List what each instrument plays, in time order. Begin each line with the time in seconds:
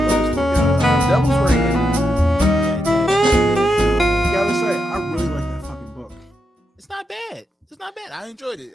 Already playing: upright bass G#1, nylon-string guitar G#3, tenor saxophone D#4
0.09 nylon-string guitar B3 F#4 A#4, cross-stick, closed hi-hat, shaker
0.32 upright bass D#2, kick, closed hi-hat, shaker
0.37 tenor saxophone C#4
0.55 upright bass F1, nylon-string guitar F2 D#3 A3 C#4, kick, closed hi-hat, shaker
0.78 nylon-string guitar D#3 A3 C#4, cross-stick, closed hi-hat, shaker
0.83 tenor saxophone B3
1.00 upright bass C2, closed hi-hat, shaker
1.24 kick, closed hi-hat, shaker
1.29 tenor saxophone C#4
1.47 upright bass A#1, nylon-string guitar A#2 E3 G#3 C#4, kick, cross-stick, closed hi-hat, shaker
1.52 tenor saxophone A#3
1.70 closed hi-hat, shaker
1.75 tenor saxophone B3
1.94 tenor saxophone C#4, closed hi-hat, shaker
2.16 upright bass E2, kick, closed hi-hat, shaker
2.39 upright bass D#2, nylon-string guitar D#3 G3 C#4, tenor saxophone D#4, kick, cross-stick, closed hi-hat, shaker
2.63 closed hi-hat, shaker
2.85 upright bass A#1, tenor saxophone E4, closed hi-hat, shaker
3.08 tenor saxophone G#4, snare, shaker
3.25 snare
3.31 upright bass G#1, nylon-string guitar G#2 F3 B3 D#4, kick, cross-stick, closed hi-hat, shaker
3.55 tenor saxophone G#4, closed hi-hat, shaker
3.77 upright bass G#1, nylon-string guitar F3 B3 D#4, cross-stick, closed hi-hat, shaker
4.00 tenor saxophone F4, kick, closed hi-hat, shaker
4.24 upright bass D#2, nylon-string guitar D#3, kick, closed hi-hat, shaker
4.47 nylon-string guitar F3 B3 D#4, cross-stick, closed hi-hat, shaker
4.71 closed hi-hat, shaker
4.94 upright bass G#2, kick, closed hi-hat, shaker
5.15 upright bass C#2, nylon-string guitar C#3 F#3 B3, tenor saxophone D#4, kick, cross-stick, closed hi-hat, shaker
5.41 closed hi-hat, shaker
5.62 upright bass C#2, tenor saxophone C#4, closed hi-hat, shaker
5.86 kick, closed hi-hat, shaker
6.09 upright bass G#1, nylon-string guitar G#2 F#3 B3 E4, tenor saxophone E4, kick, cross-stick, closed hi-hat, shaker
6.31 tenor saxophone F#4, closed hi-hat, shaker
6.56 nylon-string guitar F#3 B3 E4, closed hi-hat, shaker
6.79 upright bass C#2, kick, shaker